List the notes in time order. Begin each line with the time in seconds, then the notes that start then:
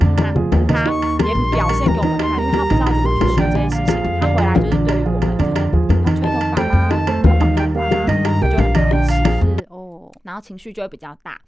0.01 F2 D3 D4 D5, high bongo, high conga, high timbale
0.18 high bongo, high conga, high timbale
0.35 F3 F4 G#4, high bongo, low conga
0.52 D#2, high bongo, low bongo, high timbale, low timbale
0.69 D#3 D#4 D#5, high bongo, low conga, high timbale
0.85 D#3 D#4 D#5 C#6, high bongo, high conga
1.02 high conga, high timbale
1.19 G3 G4 A#4 C6, high bongo, high conga, high timbale
1.35 A#1, high bongo, high conga
1.52 D#3 D#4 D#5 C#6, high bongo, high conga, high timbale
1.69 G3 G4 A#4, high bongo, high conga, high timbale
1.86 D#2 A#5, high bongo, low bongo, high conga, low timbale
2.02 D#3 D#4 D#5, high bongo, high conga, high timbale
2.19 C6, high bongo, high conga, high timbale
2.36 G3 G4 A#4 A#5, high conga
2.53 G3 G4 A#4, high bongo, high conga, high timbale
2.70 A#1 D#3 D#4 D#5, high bongo, high conga, high timbale
2.87 A#5, high bongo, high conga, high timbale
3.04 G3 G4 A#4 C6, high bongo, high conga
3.21 A#1, high bongo, low bongo, high conga, high timbale, low timbale
3.37 D3 D4 D5 G5, high bongo, high conga, high timbale
3.54 D3 D4 D5 G#5, high bongo, high conga
3.71 F5, high conga, high timbale
3.88 F3 F4 G#4, high bongo, high conga, high timbale
4.04 F2, high bongo, high conga
4.21 D3 D4 D5, high bongo, high conga, high timbale
4.38 F3 F4 G#4, high bongo, high conga, high timbale
4.55 A#1, high bongo, low bongo, high conga, low timbale
4.71 D3 D4 D5, high bongo, high conga, high timbale
4.88 high bongo, high conga, high timbale
5.05 F3 F4 G#4, high conga
5.22 F3 F4 G#4, high bongo, high conga, high timbale
5.39 F2 D3 D4 D5, high bongo, high conga, high timbale
5.56 high bongo, high conga, high timbale
5.73 D#2 F3 F4 G#4, high bongo, high conga
5.89 F2, high bongo, low bongo, high conga, high timbale
6.06 D#3 D#4 D#5, high bongo, high conga, high timbale
6.23 D#3 D#4 D#5 A5, high bongo, high conga
6.40 high conga, high timbale
6.57 A3 A4 C5 G5, high bongo, high conga, high timbale
6.73 F2, high bongo, high conga
6.91 D#3 D#4 D#5 A5, high bongo, high conga, high timbale
7.07 A3 A4 C5, high bongo, high conga, high timbale
7.24 D#2 F5, high bongo, low bongo, high conga, low timbale
7.41 D#3 D#4 D#5, high bongo, high conga, high timbale
7.57 G5, high bongo, high conga, high timbale
7.75 G3 G4 A#4 F5, high conga
7.91 G3 G4 A#4, high bongo, high conga, high timbale
8.07 G2 D#3 D#4 D#5, high bongo, high conga, high timbale
8.25 A#5, high bongo, high conga, high timbale
8.41 C2 G3 G4 A#4 G5, high bongo, high conga
8.58 A#1 F5, high bongo, low bongo, high conga, high timbale
8.75 D3 D4 D5 D#5, high bongo, high conga, high timbale
8.91 D3 D4 D5 G5, high bongo, high conga
9.09 F5, high conga, high timbale
9.25 F3 F4 G#4, high bongo, high conga, high timbale
9.41 F2, high bongo, high conga